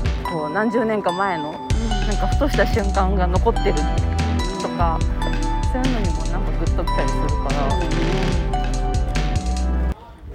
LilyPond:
<<
  \new Staff \with { instrumentName = "Synth bell" } { \time 4/4 \key e \minor \tempo 4 = 145 r8 b''2 a''4. | r8 fis''2~ fis''8 r4 | r8 g''2 b''4. | r8 a''2~ a''8 r4 |
r8 b''2 a''4. | r8 fis''2~ fis''8 r4 | }
  \new Staff \with { instrumentName = "Synth texture" } { \time 4/4 \key e \minor << { d''1 | d''1~ | d''1~ | d''1~ |
d''1~ | d''1 | } \\ { <c' g'>1 | <fis g>1~ | <fis g>1 | <c' g'>1~ |
<c' g'>1 | <fis g>1 | } >> }
  \new Staff \with { instrumentName = "Ambient pad" } { \time 4/4 \key e \minor r1 | <e b d' e'>1~ | <e b d' e'>1 | <d a c' g'>1~ |
<d a c' g'>1 | <e b d' e'>1 | }
  \new Staff \with { instrumentName = "808-style bass" } { \clef bass \time 4/4 \key e \minor r1 | e,,4. e,,8 g,,16 e,,16 b,,4. | e,,4 b,,16 e,,16 e,4 d,,16 r8. e,,8 | d,,4. d,,4 d,,4. |
d,,4. d,,4 d,,4. | e,,4. e,,8 g,,16 e,,16 b,,4. | }
  \new DrumStaff \with { instrumentName = "Drums" } \drummode { \time 4/4 <bd sn>4 r4 r4 r4 | <cymc hh bd>8. ss16 hh8 <hh bd>8 <hh sn>8 <hh bd>32 hh32 hh32 hh32 hh4 | <hh bd>4 hh8 <hh bd>8 <hh sn>8 hh32 hh32 hh32 hh32 hh8 bd8 | <hh bd>8. ss16 hh8 <hh bd>8 <hh sn>8 <hh bd>32 hh32 hh32 hh32 hh4 |
<hh bd>8. ss16 hh8 <hh bd>8 <hh sn>8 <hh bd>16 <hh ss>16 <hh sn>32 sn32 sn32 sn32 sn32 sn32 sn32 sn32 | <hh bd>8. ss16 hh8 <hh bd>8 <hh sn>8 <hh bd>32 hh32 hh32 hh32 hh4 | }
>>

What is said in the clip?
こう何十年か前のーうん。なんかふとした瞬間が残ってるうんうん。とか、そういうのにもなんかグッときたりするから。そうだね。ん。